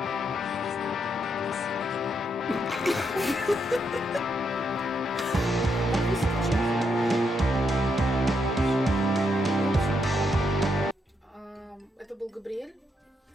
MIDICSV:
0, 0, Header, 1, 6, 480
1, 0, Start_track
1, 0, Tempo, 587084
1, 528, Time_signature, 4, 2, 24, 8
1, 8922, End_track
2, 0, Start_track
2, 0, Title_t, "Analog synth pad"
2, 0, Program_c, 0, 89
2, 4378, Note_on_c, 0, 65, 75
2, 4380, Note_on_c, 0, 81, 89
2, 4381, Note_on_c, 0, 74, 66
2, 4382, Note_on_c, 0, 70, 71
2, 6037, Note_off_c, 0, 65, 0
2, 6038, Note_off_c, 0, 81, 0
2, 6039, Note_off_c, 0, 70, 0
2, 6050, Note_on_c, 0, 76, 74
2, 6053, Note_on_c, 0, 67, 81
2, 6055, Note_on_c, 0, 84, 84
2, 7949, Note_off_c, 0, 76, 0
2, 7952, Note_off_c, 0, 84, 0
2, 7975, Note_on_c, 0, 77, 77
2, 7976, Note_on_c, 0, 82, 90
2, 8922, Note_off_c, 0, 67, 0
2, 8922, Note_off_c, 0, 74, 0
2, 8922, Note_off_c, 0, 77, 0
2, 8922, Note_off_c, 0, 82, 0
2, 8922, End_track
3, 0, Start_track
3, 0, Title_t, "Overdriven electric guitar"
3, 0, Program_c, 1, 29
3, 4381, Note_on_c, 1, 62, 116
3, 4381, Note_on_c, 1, 70, 108
3, 4610, Note_off_c, 1, 70, 0
3, 4612, Note_off_c, 1, 62, 0
3, 4615, Note_on_c, 1, 62, 100
3, 4620, Note_on_c, 1, 70, 89
3, 4854, Note_off_c, 1, 70, 0
3, 4858, Note_off_c, 1, 62, 0
3, 4861, Note_on_c, 1, 62, 96
3, 4864, Note_on_c, 1, 70, 92
3, 5093, Note_off_c, 1, 70, 0
3, 5097, Note_off_c, 1, 62, 0
3, 5100, Note_on_c, 1, 62, 96
3, 5103, Note_on_c, 1, 70, 96
3, 5330, Note_off_c, 1, 70, 0
3, 5334, Note_off_c, 1, 62, 0
3, 5338, Note_on_c, 1, 62, 101
3, 5340, Note_on_c, 1, 70, 105
3, 5574, Note_off_c, 1, 70, 0
3, 5577, Note_off_c, 1, 62, 0
3, 5580, Note_on_c, 1, 62, 98
3, 5584, Note_on_c, 1, 70, 88
3, 5817, Note_off_c, 1, 70, 0
3, 5824, Note_off_c, 1, 62, 0
3, 5827, Note_on_c, 1, 62, 100
3, 5827, Note_on_c, 1, 70, 92
3, 6044, Note_off_c, 1, 70, 0
3, 6058, Note_off_c, 1, 62, 0
3, 6067, Note_on_c, 1, 67, 109
3, 6306, Note_off_c, 1, 67, 0
3, 6309, Note_on_c, 1, 67, 118
3, 6538, Note_off_c, 1, 67, 0
3, 6541, Note_on_c, 1, 67, 93
3, 6780, Note_off_c, 1, 67, 0
3, 6783, Note_on_c, 1, 67, 89
3, 7018, Note_off_c, 1, 67, 0
3, 7022, Note_on_c, 1, 67, 96
3, 7262, Note_off_c, 1, 67, 0
3, 7265, Note_on_c, 1, 67, 115
3, 7500, Note_off_c, 1, 67, 0
3, 7503, Note_on_c, 1, 67, 102
3, 7735, Note_off_c, 1, 67, 0
3, 7739, Note_on_c, 1, 67, 97
3, 7961, Note_on_c, 1, 43, 99
3, 7967, Note_on_c, 1, 50, 100
3, 7975, Note_off_c, 1, 67, 0
3, 8190, Note_off_c, 1, 43, 0
3, 8195, Note_off_c, 1, 50, 0
3, 8200, Note_on_c, 1, 43, 110
3, 8205, Note_on_c, 1, 50, 107
3, 8429, Note_off_c, 1, 43, 0
3, 8434, Note_off_c, 1, 50, 0
3, 8439, Note_on_c, 1, 43, 84
3, 8444, Note_on_c, 1, 50, 87
3, 8664, Note_off_c, 1, 43, 0
3, 8667, Note_off_c, 1, 50, 0
3, 8674, Note_on_c, 1, 43, 85
3, 8677, Note_on_c, 1, 50, 93
3, 8906, Note_off_c, 1, 43, 0
3, 8913, Note_off_c, 1, 50, 0
3, 8922, End_track
4, 0, Start_track
4, 0, Title_t, "Overdriven electric guitar"
4, 0, Program_c, 2, 29
4, 45, Note_on_c, 2, 48, 89
4, 49, Note_on_c, 2, 55, 94
4, 49, Note_on_c, 2, 60, 99
4, 55, Note_on_c, 2, 64, 108
4, 56, Note_on_c, 2, 67, 98
4, 272, Note_off_c, 2, 48, 0
4, 274, Note_off_c, 2, 60, 0
4, 277, Note_off_c, 2, 64, 0
4, 284, Note_off_c, 2, 55, 0
4, 284, Note_on_c, 2, 55, 105
4, 289, Note_on_c, 2, 58, 103
4, 290, Note_on_c, 2, 62, 109
4, 296, Note_off_c, 2, 67, 0
4, 296, Note_on_c, 2, 67, 116
4, 518, Note_off_c, 2, 58, 0
4, 519, Note_off_c, 2, 55, 0
4, 519, Note_off_c, 2, 62, 0
4, 523, Note_on_c, 2, 55, 92
4, 527, Note_on_c, 2, 58, 111
4, 529, Note_on_c, 2, 62, 108
4, 530, Note_off_c, 2, 67, 0
4, 533, Note_on_c, 2, 67, 108
4, 757, Note_off_c, 2, 58, 0
4, 759, Note_off_c, 2, 55, 0
4, 762, Note_off_c, 2, 62, 0
4, 762, Note_on_c, 2, 55, 76
4, 767, Note_on_c, 2, 58, 86
4, 769, Note_off_c, 2, 67, 0
4, 771, Note_on_c, 2, 62, 80
4, 772, Note_on_c, 2, 67, 95
4, 999, Note_off_c, 2, 58, 0
4, 1000, Note_off_c, 2, 55, 0
4, 1000, Note_off_c, 2, 62, 0
4, 1004, Note_on_c, 2, 55, 89
4, 1009, Note_on_c, 2, 58, 94
4, 1010, Note_off_c, 2, 67, 0
4, 1010, Note_on_c, 2, 62, 99
4, 1014, Note_on_c, 2, 67, 104
4, 1236, Note_off_c, 2, 58, 0
4, 1238, Note_off_c, 2, 62, 0
4, 1239, Note_off_c, 2, 55, 0
4, 1242, Note_on_c, 2, 55, 99
4, 1246, Note_on_c, 2, 58, 94
4, 1248, Note_off_c, 2, 67, 0
4, 1248, Note_on_c, 2, 62, 87
4, 1252, Note_on_c, 2, 67, 100
4, 1473, Note_off_c, 2, 58, 0
4, 1474, Note_off_c, 2, 62, 0
4, 1476, Note_off_c, 2, 55, 0
4, 1480, Note_on_c, 2, 55, 104
4, 1485, Note_on_c, 2, 60, 98
4, 1489, Note_off_c, 2, 67, 0
4, 1489, Note_on_c, 2, 64, 108
4, 1492, Note_on_c, 2, 67, 105
4, 1715, Note_off_c, 2, 55, 0
4, 1719, Note_off_c, 2, 60, 0
4, 1722, Note_off_c, 2, 64, 0
4, 1725, Note_off_c, 2, 67, 0
4, 1725, Note_on_c, 2, 55, 95
4, 1729, Note_on_c, 2, 60, 95
4, 1732, Note_on_c, 2, 64, 92
4, 1735, Note_on_c, 2, 67, 106
4, 1952, Note_off_c, 2, 55, 0
4, 1953, Note_off_c, 2, 60, 0
4, 1959, Note_off_c, 2, 64, 0
4, 1961, Note_off_c, 2, 67, 0
4, 1962, Note_on_c, 2, 55, 90
4, 1963, Note_on_c, 2, 60, 88
4, 1969, Note_on_c, 2, 64, 103
4, 1971, Note_on_c, 2, 67, 110
4, 2191, Note_off_c, 2, 55, 0
4, 2191, Note_off_c, 2, 60, 0
4, 2194, Note_off_c, 2, 64, 0
4, 2195, Note_off_c, 2, 67, 0
4, 2204, Note_on_c, 2, 53, 91
4, 2210, Note_on_c, 2, 56, 99
4, 2211, Note_on_c, 2, 60, 116
4, 2213, Note_on_c, 2, 65, 107
4, 2435, Note_off_c, 2, 53, 0
4, 2439, Note_off_c, 2, 56, 0
4, 2442, Note_off_c, 2, 60, 0
4, 2443, Note_off_c, 2, 65, 0
4, 2445, Note_on_c, 2, 53, 94
4, 2448, Note_on_c, 2, 56, 99
4, 2451, Note_on_c, 2, 60, 105
4, 2453, Note_on_c, 2, 65, 108
4, 2673, Note_off_c, 2, 53, 0
4, 2677, Note_off_c, 2, 56, 0
4, 2681, Note_off_c, 2, 60, 0
4, 2681, Note_off_c, 2, 65, 0
4, 2683, Note_on_c, 2, 53, 68
4, 2687, Note_on_c, 2, 56, 87
4, 2691, Note_on_c, 2, 60, 83
4, 2691, Note_on_c, 2, 65, 88
4, 2917, Note_off_c, 2, 53, 0
4, 2920, Note_off_c, 2, 56, 0
4, 2922, Note_off_c, 2, 60, 0
4, 2922, Note_off_c, 2, 65, 0
4, 2927, Note_on_c, 2, 53, 93
4, 2930, Note_on_c, 2, 56, 92
4, 2932, Note_on_c, 2, 60, 91
4, 2932, Note_on_c, 2, 65, 104
4, 3152, Note_off_c, 2, 53, 0
4, 3157, Note_off_c, 2, 56, 0
4, 3158, Note_off_c, 2, 60, 0
4, 3161, Note_on_c, 2, 53, 83
4, 3163, Note_off_c, 2, 65, 0
4, 3167, Note_on_c, 2, 56, 82
4, 3168, Note_on_c, 2, 60, 92
4, 3173, Note_on_c, 2, 65, 91
4, 3391, Note_off_c, 2, 53, 0
4, 3394, Note_off_c, 2, 56, 0
4, 3394, Note_off_c, 2, 60, 0
4, 3397, Note_off_c, 2, 65, 0
4, 3404, Note_on_c, 2, 48, 103
4, 3407, Note_on_c, 2, 55, 96
4, 3410, Note_on_c, 2, 60, 100
4, 3412, Note_on_c, 2, 64, 110
4, 3636, Note_off_c, 2, 48, 0
4, 3636, Note_off_c, 2, 55, 0
4, 3644, Note_off_c, 2, 60, 0
4, 3645, Note_off_c, 2, 64, 0
4, 3646, Note_on_c, 2, 48, 88
4, 3646, Note_on_c, 2, 55, 92
4, 3654, Note_on_c, 2, 60, 91
4, 3655, Note_on_c, 2, 64, 94
4, 3880, Note_off_c, 2, 48, 0
4, 3884, Note_off_c, 2, 55, 0
4, 3887, Note_off_c, 2, 60, 0
4, 3890, Note_off_c, 2, 64, 0
4, 3890, Note_on_c, 2, 48, 91
4, 3893, Note_on_c, 2, 55, 86
4, 3897, Note_on_c, 2, 60, 99
4, 3900, Note_on_c, 2, 64, 100
4, 4115, Note_off_c, 2, 48, 0
4, 4121, Note_off_c, 2, 55, 0
4, 4123, Note_off_c, 2, 60, 0
4, 4124, Note_on_c, 2, 48, 94
4, 4125, Note_off_c, 2, 64, 0
4, 4131, Note_on_c, 2, 55, 92
4, 4133, Note_on_c, 2, 60, 91
4, 4135, Note_on_c, 2, 64, 104
4, 4353, Note_off_c, 2, 48, 0
4, 4356, Note_off_c, 2, 55, 0
4, 4357, Note_off_c, 2, 60, 0
4, 4358, Note_off_c, 2, 64, 0
4, 4366, Note_on_c, 2, 46, 101
4, 4371, Note_on_c, 2, 50, 102
4, 4374, Note_on_c, 2, 53, 100
4, 4377, Note_on_c, 2, 58, 101
4, 4377, Note_on_c, 2, 65, 100
4, 4601, Note_off_c, 2, 46, 0
4, 4602, Note_off_c, 2, 50, 0
4, 4606, Note_off_c, 2, 53, 0
4, 4608, Note_off_c, 2, 58, 0
4, 4610, Note_on_c, 2, 46, 87
4, 4612, Note_on_c, 2, 50, 85
4, 4613, Note_off_c, 2, 65, 0
4, 4616, Note_on_c, 2, 53, 79
4, 4617, Note_on_c, 2, 58, 89
4, 4623, Note_on_c, 2, 65, 89
4, 4844, Note_off_c, 2, 46, 0
4, 4848, Note_off_c, 2, 50, 0
4, 4850, Note_off_c, 2, 53, 0
4, 4853, Note_off_c, 2, 58, 0
4, 4853, Note_on_c, 2, 46, 97
4, 4856, Note_off_c, 2, 65, 0
4, 4857, Note_on_c, 2, 50, 88
4, 4859, Note_on_c, 2, 53, 91
4, 4863, Note_on_c, 2, 58, 103
4, 4866, Note_on_c, 2, 65, 108
4, 5087, Note_off_c, 2, 46, 0
4, 5092, Note_off_c, 2, 50, 0
4, 5092, Note_off_c, 2, 53, 0
4, 5097, Note_on_c, 2, 46, 86
4, 5098, Note_off_c, 2, 58, 0
4, 5099, Note_off_c, 2, 65, 0
4, 5101, Note_on_c, 2, 50, 82
4, 5102, Note_on_c, 2, 53, 86
4, 5107, Note_on_c, 2, 58, 91
4, 5109, Note_on_c, 2, 65, 98
4, 5319, Note_off_c, 2, 46, 0
4, 5322, Note_off_c, 2, 50, 0
4, 5325, Note_off_c, 2, 53, 0
4, 5329, Note_off_c, 2, 58, 0
4, 5329, Note_on_c, 2, 46, 100
4, 5332, Note_off_c, 2, 65, 0
4, 5332, Note_on_c, 2, 50, 89
4, 5335, Note_on_c, 2, 53, 107
4, 5339, Note_on_c, 2, 58, 108
4, 5342, Note_on_c, 2, 65, 101
4, 5555, Note_off_c, 2, 46, 0
4, 5562, Note_off_c, 2, 50, 0
4, 5565, Note_off_c, 2, 53, 0
4, 5565, Note_on_c, 2, 46, 92
4, 5567, Note_off_c, 2, 58, 0
4, 5570, Note_off_c, 2, 65, 0
4, 5572, Note_on_c, 2, 50, 99
4, 5574, Note_on_c, 2, 53, 101
4, 5577, Note_on_c, 2, 58, 96
4, 5580, Note_on_c, 2, 65, 97
4, 5798, Note_off_c, 2, 46, 0
4, 5805, Note_off_c, 2, 50, 0
4, 5807, Note_off_c, 2, 53, 0
4, 5808, Note_on_c, 2, 46, 88
4, 5810, Note_off_c, 2, 58, 0
4, 5810, Note_off_c, 2, 65, 0
4, 5815, Note_on_c, 2, 50, 91
4, 5817, Note_on_c, 2, 53, 91
4, 5819, Note_on_c, 2, 58, 98
4, 5820, Note_on_c, 2, 65, 99
4, 6034, Note_off_c, 2, 46, 0
4, 6038, Note_off_c, 2, 50, 0
4, 6039, Note_off_c, 2, 53, 0
4, 6040, Note_off_c, 2, 58, 0
4, 6041, Note_off_c, 2, 65, 0
4, 6050, Note_on_c, 2, 48, 94
4, 6055, Note_on_c, 2, 55, 110
4, 6057, Note_on_c, 2, 60, 116
4, 6059, Note_on_c, 2, 64, 109
4, 6276, Note_off_c, 2, 48, 0
4, 6286, Note_off_c, 2, 60, 0
4, 6286, Note_off_c, 2, 64, 0
4, 6286, Note_on_c, 2, 48, 94
4, 6289, Note_off_c, 2, 55, 0
4, 6292, Note_on_c, 2, 55, 108
4, 6296, Note_on_c, 2, 60, 110
4, 6296, Note_on_c, 2, 64, 106
4, 6513, Note_off_c, 2, 48, 0
4, 6520, Note_off_c, 2, 60, 0
4, 6521, Note_off_c, 2, 64, 0
4, 6522, Note_off_c, 2, 55, 0
4, 6523, Note_on_c, 2, 48, 78
4, 6526, Note_on_c, 2, 55, 92
4, 6530, Note_on_c, 2, 60, 88
4, 6531, Note_on_c, 2, 64, 78
4, 6751, Note_off_c, 2, 48, 0
4, 6757, Note_off_c, 2, 60, 0
4, 6759, Note_off_c, 2, 64, 0
4, 6761, Note_off_c, 2, 55, 0
4, 6761, Note_on_c, 2, 48, 88
4, 6765, Note_on_c, 2, 55, 96
4, 6767, Note_on_c, 2, 60, 89
4, 6768, Note_on_c, 2, 64, 100
4, 6992, Note_off_c, 2, 48, 0
4, 6999, Note_off_c, 2, 60, 0
4, 7002, Note_on_c, 2, 48, 93
4, 7003, Note_off_c, 2, 55, 0
4, 7005, Note_off_c, 2, 64, 0
4, 7006, Note_on_c, 2, 55, 85
4, 7008, Note_on_c, 2, 60, 101
4, 7015, Note_on_c, 2, 64, 90
4, 7230, Note_off_c, 2, 48, 0
4, 7236, Note_off_c, 2, 60, 0
4, 7240, Note_off_c, 2, 55, 0
4, 7240, Note_off_c, 2, 64, 0
4, 7240, Note_on_c, 2, 48, 92
4, 7243, Note_on_c, 2, 55, 100
4, 7246, Note_on_c, 2, 60, 111
4, 7250, Note_on_c, 2, 64, 107
4, 7472, Note_off_c, 2, 48, 0
4, 7479, Note_off_c, 2, 60, 0
4, 7481, Note_off_c, 2, 64, 0
4, 7482, Note_on_c, 2, 48, 90
4, 7483, Note_off_c, 2, 55, 0
4, 7486, Note_on_c, 2, 55, 91
4, 7489, Note_on_c, 2, 60, 91
4, 7491, Note_on_c, 2, 64, 102
4, 7716, Note_off_c, 2, 48, 0
4, 7722, Note_off_c, 2, 60, 0
4, 7726, Note_off_c, 2, 55, 0
4, 7726, Note_on_c, 2, 48, 94
4, 7727, Note_off_c, 2, 64, 0
4, 7729, Note_on_c, 2, 55, 98
4, 7732, Note_on_c, 2, 60, 109
4, 7737, Note_on_c, 2, 64, 100
4, 7953, Note_off_c, 2, 48, 0
4, 7955, Note_off_c, 2, 60, 0
4, 7958, Note_off_c, 2, 64, 0
4, 7969, Note_off_c, 2, 55, 0
4, 7969, Note_on_c, 2, 55, 102
4, 7972, Note_on_c, 2, 58, 103
4, 7975, Note_on_c, 2, 62, 102
4, 7979, Note_on_c, 2, 67, 103
4, 8201, Note_off_c, 2, 58, 0
4, 8203, Note_off_c, 2, 55, 0
4, 8204, Note_off_c, 2, 62, 0
4, 8206, Note_on_c, 2, 55, 100
4, 8211, Note_on_c, 2, 58, 106
4, 8214, Note_off_c, 2, 67, 0
4, 8214, Note_on_c, 2, 62, 105
4, 8217, Note_on_c, 2, 67, 109
4, 8445, Note_off_c, 2, 58, 0
4, 8448, Note_off_c, 2, 55, 0
4, 8448, Note_off_c, 2, 62, 0
4, 8452, Note_on_c, 2, 55, 81
4, 8454, Note_on_c, 2, 58, 88
4, 8457, Note_off_c, 2, 67, 0
4, 8458, Note_on_c, 2, 62, 90
4, 8460, Note_on_c, 2, 67, 87
4, 8685, Note_off_c, 2, 58, 0
4, 8689, Note_off_c, 2, 55, 0
4, 8689, Note_off_c, 2, 62, 0
4, 8692, Note_on_c, 2, 55, 89
4, 8695, Note_off_c, 2, 67, 0
4, 8695, Note_on_c, 2, 58, 88
4, 8698, Note_on_c, 2, 67, 107
4, 8699, Note_on_c, 2, 62, 104
4, 8922, Note_off_c, 2, 55, 0
4, 8922, Note_off_c, 2, 58, 0
4, 8922, Note_off_c, 2, 62, 0
4, 8922, Note_off_c, 2, 67, 0
4, 8922, End_track
5, 0, Start_track
5, 0, Title_t, "Picked electric bass"
5, 0, Program_c, 3, 34
5, 4369, Note_on_c, 3, 34, 112
5, 4567, Note_off_c, 3, 34, 0
5, 4610, Note_on_c, 3, 34, 101
5, 5005, Note_off_c, 3, 34, 0
5, 5088, Note_on_c, 3, 33, 93
5, 5327, Note_on_c, 3, 46, 101
5, 5339, Note_off_c, 3, 33, 0
5, 5920, Note_off_c, 3, 46, 0
5, 6046, Note_on_c, 3, 36, 96
5, 6442, Note_off_c, 3, 36, 0
5, 6526, Note_on_c, 3, 36, 91
5, 6922, Note_off_c, 3, 36, 0
5, 7007, Note_on_c, 3, 48, 95
5, 7247, Note_off_c, 3, 48, 0
5, 7247, Note_on_c, 3, 43, 94
5, 7964, Note_on_c, 3, 31, 94
5, 7976, Note_off_c, 3, 43, 0
5, 8163, Note_off_c, 3, 31, 0
5, 8201, Note_on_c, 3, 31, 117
5, 8401, Note_off_c, 3, 31, 0
5, 8448, Note_on_c, 3, 31, 101
5, 8841, Note_off_c, 3, 31, 0
5, 8922, End_track
6, 0, Start_track
6, 0, Title_t, "Drums"
6, 4371, Note_on_c, 9, 36, 111
6, 4374, Note_on_c, 9, 49, 106
6, 4453, Note_off_c, 9, 36, 0
6, 4456, Note_off_c, 9, 49, 0
6, 4613, Note_on_c, 9, 36, 80
6, 4617, Note_on_c, 9, 51, 76
6, 4694, Note_off_c, 9, 36, 0
6, 4699, Note_off_c, 9, 51, 0
6, 4857, Note_on_c, 9, 51, 105
6, 4864, Note_on_c, 9, 38, 109
6, 4939, Note_off_c, 9, 51, 0
6, 4946, Note_off_c, 9, 38, 0
6, 5090, Note_on_c, 9, 51, 74
6, 5091, Note_on_c, 9, 36, 81
6, 5172, Note_off_c, 9, 51, 0
6, 5173, Note_off_c, 9, 36, 0
6, 5327, Note_on_c, 9, 51, 112
6, 5331, Note_on_c, 9, 36, 115
6, 5409, Note_off_c, 9, 51, 0
6, 5412, Note_off_c, 9, 36, 0
6, 5570, Note_on_c, 9, 51, 82
6, 5652, Note_off_c, 9, 51, 0
6, 5806, Note_on_c, 9, 51, 117
6, 5812, Note_on_c, 9, 38, 119
6, 5887, Note_off_c, 9, 51, 0
6, 5894, Note_off_c, 9, 38, 0
6, 6041, Note_on_c, 9, 51, 88
6, 6047, Note_on_c, 9, 36, 112
6, 6123, Note_off_c, 9, 51, 0
6, 6129, Note_off_c, 9, 36, 0
6, 6175, Note_on_c, 9, 38, 35
6, 6257, Note_off_c, 9, 38, 0
6, 6283, Note_on_c, 9, 51, 112
6, 6365, Note_off_c, 9, 51, 0
6, 6523, Note_on_c, 9, 51, 83
6, 6527, Note_on_c, 9, 36, 84
6, 6605, Note_off_c, 9, 51, 0
6, 6609, Note_off_c, 9, 36, 0
6, 6763, Note_on_c, 9, 51, 111
6, 6770, Note_on_c, 9, 38, 111
6, 6845, Note_off_c, 9, 51, 0
6, 6851, Note_off_c, 9, 38, 0
6, 7006, Note_on_c, 9, 51, 78
6, 7008, Note_on_c, 9, 36, 79
6, 7087, Note_off_c, 9, 51, 0
6, 7090, Note_off_c, 9, 36, 0
6, 7247, Note_on_c, 9, 51, 117
6, 7248, Note_on_c, 9, 36, 127
6, 7329, Note_off_c, 9, 51, 0
6, 7330, Note_off_c, 9, 36, 0
6, 7487, Note_on_c, 9, 51, 79
6, 7569, Note_off_c, 9, 51, 0
6, 7729, Note_on_c, 9, 51, 107
6, 7735, Note_on_c, 9, 38, 117
6, 7810, Note_off_c, 9, 51, 0
6, 7817, Note_off_c, 9, 38, 0
6, 7967, Note_on_c, 9, 51, 74
6, 7969, Note_on_c, 9, 36, 107
6, 8049, Note_off_c, 9, 51, 0
6, 8051, Note_off_c, 9, 36, 0
6, 8096, Note_on_c, 9, 38, 35
6, 8177, Note_off_c, 9, 38, 0
6, 8203, Note_on_c, 9, 49, 106
6, 8285, Note_off_c, 9, 49, 0
6, 8444, Note_on_c, 9, 51, 78
6, 8447, Note_on_c, 9, 36, 82
6, 8526, Note_off_c, 9, 51, 0
6, 8529, Note_off_c, 9, 36, 0
6, 8683, Note_on_c, 9, 51, 96
6, 8689, Note_on_c, 9, 38, 117
6, 8764, Note_off_c, 9, 51, 0
6, 8771, Note_off_c, 9, 38, 0
6, 8922, End_track
0, 0, End_of_file